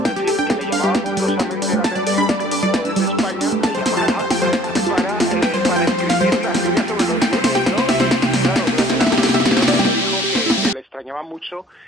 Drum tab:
HH |x-----x-----o-----x-----x-----x-----o-----x-----x-----x-----o-----x-----x-----x-----o-----x-----|x-----x-----o-----x-----x-----x-----o-----x-----x-----x-----o-----x-----o-----x-----o-----x-----|x-----x-----o-----x-----x-----x-----o-----x-----x-----x-----o-----x-----x-----x-----o-----x-----|x-----x-----o-----x-----x-----x-----o-----x-----x-----x-----o-----x-----x-----x-----o-----x-----|
SD |o-----------------------o-----------------------o-----------------------o-----------------------|o-----------------------o-----------------------o-----------------------o-----------------------|o-----------o-----------o-----------o-----------o-----------o-----------o-----------o-----------|o-----------o-----------o-----------o-----------o-----------o-----------o-----------o-----------|
BD |o-----------------------o-----------------------o-----------------------o-----------------------|o-----------------------o-----------------------o-----------------------o-----------------------|o-----------------------o-----------------------o-----------------------o-----------------------|o-----------------------o-----------------------o-----------------------o-----------------------|

HH |x-----x-----o-----x-----x-----x-----o-----x-----x-----x-----o-----x-----x-----x-----o-----x-----|x-----x-----o-----x-----x-----x-----o-----x-----------------------------------------------------|
SD |o-----o-----o-----o-----o-----o-----o-----o-----o-----o-----o-----o-----o-----o-----o-----o-----|o--o--o--o--o--o--o--o--o--o--o--o--o--o--o--o--------------------------o-------o-------o-------|
BD |o-----------------------o-----------------------o-----------------------o-----------------------|o-----------------------o-----------------------------------------------------------------------|